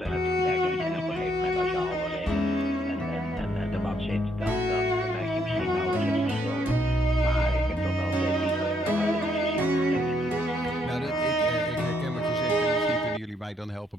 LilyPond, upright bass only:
\new Staff \with { instrumentName = "Upright bass" } { \clef bass \time 6/8 \key e \major \tempo 4. = 55 e,4. b,,4. | e,4. gis,,4. | a,,4. e,4. | b,,4. fis,4. |
r2. | r2. | }